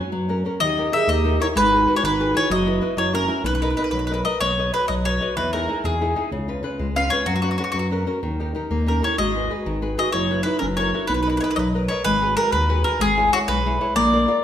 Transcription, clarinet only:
0.61 G4
0.94 G#4
1.10 G4
1.42 E4
1.59 D#4
1.97 E4
2.06 D#4
2.37 E4
2.52 F#4
2.99 E4
3.14 C#4
3.45 D#4
8.88 C#4
9.03 E4
9.19 F#4
9.99 F#4
10.13 E4
10.45 D#4
10.60 C#4
10.76 E4
11.08 D#4

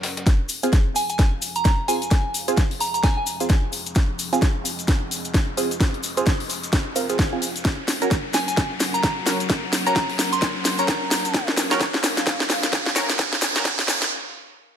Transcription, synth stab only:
0.63 C4 F4 G#4
1.88 C4 F4 G#4
2.48 C4 F4 G#4
3.40 C4 F4 G#4
4.33 C4 F4 G#4
5.57 C4 F4 G#4
6.17 C4 F4 G#4
6.96 C4 F4 A#4
7.10 C4 F4 G#4
7.33 C4 F4 G#4
8.02 C#4 F#4 A#4
9.27 C#4 F#4 A#4
9.86 C#4 F#4 A#4
10.79 C#4 F#4 A#4
11.71 C#4 F#4 A#4
12.96 C#4 F#4 A#4
13.56 C#4 F#4 A#4

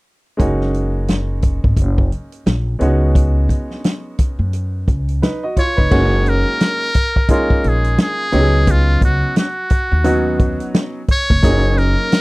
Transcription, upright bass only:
0.40 F#1
1.64 G#1
1.76 F#1
2.46 A#1
2.81 C#2
4.39 F#2
4.88 C#2
5.78 F1
5.92 F#1
7.65 A#1
8.33 C#2
9.01 C#2
9.92 D#2
11.30 F1
11.43 F#1

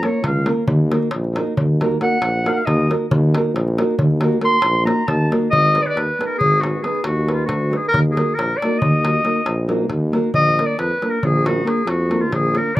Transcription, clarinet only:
0.05 C#5
0.26 F5
2.02 F#5
2.47 F5 F#5
2.56 F5
2.66 D#5
4.45 C6
4.85 A#5
5.08 A5
5.51 D#5
5.82 B4 D5
5.89 D5
5.96 B4
6.26 A#4
6.38 G#4
6.58 F#4 G#4
6.82 G#4
7.04 F#4
7.34 F4
7.46 F#4
7.76 G#4
7.89 A#4
8.11 G#4
8.35 A#4
8.57 D5
8.79 D#5
10.35 D#5
10.66 D5
10.79 B4
11.10 A#4
11.25 G#4
11.46 F#4
11.68 G#4
11.88 F#4
12.21 F4
12.34 G#4
12.57 A#4
12.75 D5

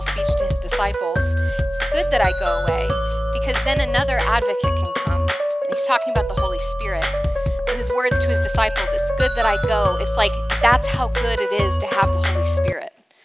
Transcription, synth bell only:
1.16 G6
2.24 F#6
2.46 E6
2.90 D6
4.64 C#6
6.37 D6
8.11 G6
9.20 F#6
9.42 E6
9.85 D6
11.59 C#6

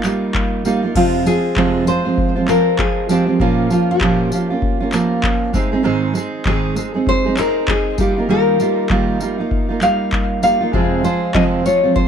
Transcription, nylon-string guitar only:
0.97 F4
1.27 G#4
1.88 C5
2.49 A#4
2.79 G#4
3.11 G4
3.41 F4
3.72 F4
3.91 G4
6.47 G#4
7.09 C5
7.39 A#4
7.70 G#4
8.00 G4
8.30 A#4
8.92 G#4
9.83 F5
10.43 F5
11.04 C5
11.35 D#5
11.66 C#5
11.96 C5

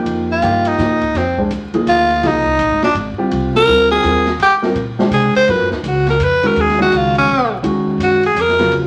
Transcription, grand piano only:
Already playing: F3 A#3 D#4 G4
0.42 F3 A#3 D#4 G4
0.78 F3 A#3 D#4 G4
1.38 G#3 D4 G4 C5
1.74 F3 A#3 D#4 G#4
2.23 F3 A#3 D#4 G#4
3.18 G3 C4 F4 G4
3.67 G3 C4 F4 A#4
4.03 G3 C4 F4 A#4
4.62 G3 C4 F4 A#4
4.99 G#3 D4 G4 C5
5.48 F#3 B3 F4 A#4
6.43 D#3 G#3 C#4 F#4
6.78 D#3 G#3 C#4 F#4
7.63 D#3 G#3 C#4 F#4
8.59 C#3 F#3 B3 F4

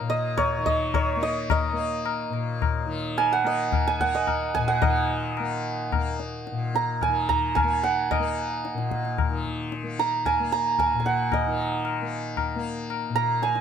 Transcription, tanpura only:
Already playing: D#3 A#3
0.00 A#2
0.58 D#3
1.16 A#3
1.73 A#3
2.30 A#2
2.86 D#3
3.44 A#3
4.01 A#3
4.57 A#2
4.83 D#3
5.39 A#3
5.95 A#3
6.52 A#2
7.08 D#3
7.64 A#3
8.19 A#3
8.74 A#2
9.29 D#3
9.83 A#3
10.40 A#3
10.93 A#2
11.46 D#3
12.02 A#3
12.56 A#3
13.10 A#2

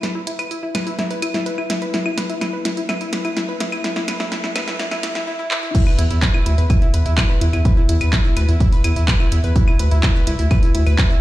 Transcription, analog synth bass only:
5.98 E2
6.10 E2
6.46 D2
6.58 E2
6.94 E2
7.06 E2
7.41 E2
7.53 E2
7.89 E2
8.01 E2
8.37 D2
8.49 E2
8.84 E2
8.96 E2
9.32 E2
9.44 E2
9.80 D2
9.92 D2
10.27 C2
10.39 D2
10.75 D2
10.87 D2

